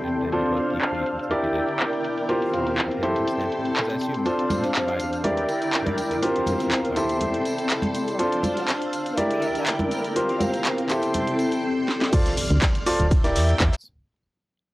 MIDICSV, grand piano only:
0, 0, Header, 1, 2, 480
1, 0, Start_track
1, 0, Key_signature, -1, "minor"
1, 0, Tempo, 491803
1, 316, Time_signature, 4, 2, 24, 8
1, 13437, End_track
2, 0, Start_track
2, 0, Title_t, "Grand piano"
2, 0, Program_c, 0, 0
2, 0, Note_on_c, 0, 64, 70
2, 0, Note_on_c, 0, 67, 67
2, 0, Note_on_c, 0, 69, 66
2, 0, Note_on_c, 0, 72, 80
2, 289, Note_off_c, 0, 64, 0
2, 289, Note_off_c, 0, 67, 0
2, 289, Note_off_c, 0, 69, 0
2, 289, Note_off_c, 0, 72, 0
2, 315, Note_on_c, 0, 62, 72
2, 315, Note_on_c, 0, 65, 66
2, 315, Note_on_c, 0, 69, 68
2, 315, Note_on_c, 0, 72, 80
2, 1249, Note_off_c, 0, 62, 0
2, 1249, Note_off_c, 0, 65, 0
2, 1249, Note_off_c, 0, 69, 0
2, 1249, Note_off_c, 0, 72, 0
2, 1275, Note_on_c, 0, 64, 73
2, 1275, Note_on_c, 0, 74, 81
2, 1276, Note_on_c, 0, 67, 69
2, 1276, Note_on_c, 0, 70, 70
2, 2209, Note_off_c, 0, 64, 0
2, 2209, Note_off_c, 0, 67, 0
2, 2209, Note_off_c, 0, 70, 0
2, 2209, Note_off_c, 0, 74, 0
2, 2235, Note_on_c, 0, 67, 69
2, 2235, Note_on_c, 0, 70, 65
2, 2235, Note_on_c, 0, 72, 76
2, 2236, Note_on_c, 0, 65, 75
2, 2929, Note_off_c, 0, 65, 0
2, 2929, Note_off_c, 0, 67, 0
2, 2929, Note_off_c, 0, 70, 0
2, 2929, Note_off_c, 0, 72, 0
2, 2954, Note_on_c, 0, 64, 71
2, 2954, Note_on_c, 0, 72, 82
2, 2955, Note_on_c, 0, 67, 69
2, 2955, Note_on_c, 0, 69, 67
2, 4128, Note_off_c, 0, 64, 0
2, 4128, Note_off_c, 0, 67, 0
2, 4128, Note_off_c, 0, 69, 0
2, 4128, Note_off_c, 0, 72, 0
2, 4154, Note_on_c, 0, 62, 75
2, 4154, Note_on_c, 0, 65, 67
2, 4154, Note_on_c, 0, 69, 66
2, 4154, Note_on_c, 0, 72, 81
2, 5088, Note_off_c, 0, 62, 0
2, 5088, Note_off_c, 0, 65, 0
2, 5088, Note_off_c, 0, 69, 0
2, 5088, Note_off_c, 0, 72, 0
2, 5114, Note_on_c, 0, 64, 72
2, 5114, Note_on_c, 0, 67, 65
2, 5114, Note_on_c, 0, 70, 69
2, 5114, Note_on_c, 0, 74, 84
2, 6048, Note_off_c, 0, 64, 0
2, 6048, Note_off_c, 0, 67, 0
2, 6048, Note_off_c, 0, 70, 0
2, 6048, Note_off_c, 0, 74, 0
2, 6074, Note_on_c, 0, 65, 71
2, 6074, Note_on_c, 0, 67, 69
2, 6074, Note_on_c, 0, 70, 65
2, 6074, Note_on_c, 0, 72, 78
2, 6768, Note_off_c, 0, 65, 0
2, 6768, Note_off_c, 0, 67, 0
2, 6768, Note_off_c, 0, 70, 0
2, 6768, Note_off_c, 0, 72, 0
2, 6794, Note_on_c, 0, 64, 76
2, 6794, Note_on_c, 0, 67, 66
2, 6794, Note_on_c, 0, 69, 70
2, 6794, Note_on_c, 0, 72, 83
2, 7968, Note_off_c, 0, 64, 0
2, 7968, Note_off_c, 0, 67, 0
2, 7968, Note_off_c, 0, 69, 0
2, 7968, Note_off_c, 0, 72, 0
2, 7993, Note_on_c, 0, 65, 69
2, 7994, Note_on_c, 0, 62, 72
2, 7994, Note_on_c, 0, 69, 67
2, 7994, Note_on_c, 0, 72, 82
2, 8928, Note_off_c, 0, 62, 0
2, 8928, Note_off_c, 0, 65, 0
2, 8928, Note_off_c, 0, 69, 0
2, 8928, Note_off_c, 0, 72, 0
2, 8953, Note_on_c, 0, 64, 77
2, 8953, Note_on_c, 0, 70, 65
2, 8954, Note_on_c, 0, 67, 68
2, 8954, Note_on_c, 0, 74, 86
2, 9888, Note_off_c, 0, 64, 0
2, 9888, Note_off_c, 0, 67, 0
2, 9888, Note_off_c, 0, 70, 0
2, 9888, Note_off_c, 0, 74, 0
2, 9915, Note_on_c, 0, 65, 74
2, 9915, Note_on_c, 0, 67, 70
2, 9915, Note_on_c, 0, 70, 68
2, 9915, Note_on_c, 0, 72, 82
2, 10609, Note_off_c, 0, 65, 0
2, 10609, Note_off_c, 0, 67, 0
2, 10609, Note_off_c, 0, 70, 0
2, 10609, Note_off_c, 0, 72, 0
2, 10634, Note_on_c, 0, 67, 70
2, 10634, Note_on_c, 0, 72, 81
2, 10635, Note_on_c, 0, 64, 76
2, 10635, Note_on_c, 0, 69, 70
2, 11355, Note_off_c, 0, 64, 0
2, 11355, Note_off_c, 0, 67, 0
2, 11355, Note_off_c, 0, 69, 0
2, 11355, Note_off_c, 0, 72, 0
2, 11834, Note_on_c, 0, 72, 69
2, 11834, Note_on_c, 0, 74, 87
2, 11835, Note_on_c, 0, 65, 79
2, 11835, Note_on_c, 0, 69, 71
2, 12005, Note_off_c, 0, 65, 0
2, 12005, Note_off_c, 0, 69, 0
2, 12005, Note_off_c, 0, 72, 0
2, 12005, Note_off_c, 0, 74, 0
2, 12554, Note_on_c, 0, 65, 101
2, 12554, Note_on_c, 0, 69, 91
2, 12554, Note_on_c, 0, 72, 87
2, 12554, Note_on_c, 0, 74, 108
2, 12725, Note_off_c, 0, 65, 0
2, 12725, Note_off_c, 0, 69, 0
2, 12725, Note_off_c, 0, 72, 0
2, 12725, Note_off_c, 0, 74, 0
2, 12922, Note_on_c, 0, 64, 77
2, 12922, Note_on_c, 0, 67, 68
2, 12922, Note_on_c, 0, 70, 69
2, 12922, Note_on_c, 0, 74, 89
2, 13185, Note_off_c, 0, 64, 0
2, 13185, Note_off_c, 0, 67, 0
2, 13185, Note_off_c, 0, 70, 0
2, 13185, Note_off_c, 0, 74, 0
2, 13437, End_track
0, 0, End_of_file